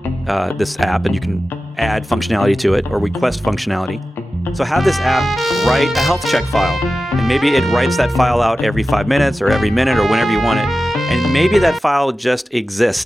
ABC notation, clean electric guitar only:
X:1
M:4/4
L:1/16
Q:1/4=102
K:Fdor
V:1 name="Clean electric guitar" clef=bass
C,2 z D,2 F,2 C,2 z D,2 D,2 F,2 | C,2 z D,2 F,2 C,2 z D,2 B,,2 F,2 | C,2 z D,2 F,2 C,2 z D,2 D,2 F,2 | C,2 z D,2 F,2 C,2 z D,2 D,2 F,2 |
C,2 z D,2 F,2 C,2 z D,2 D,2 F,2 |]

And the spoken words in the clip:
uh, this app and you can add functionality to it or request functionality. So have this app write a health check file, and maybe it writes that file out every five minutes or every minute or whenever you want it. And maybe that file just exists.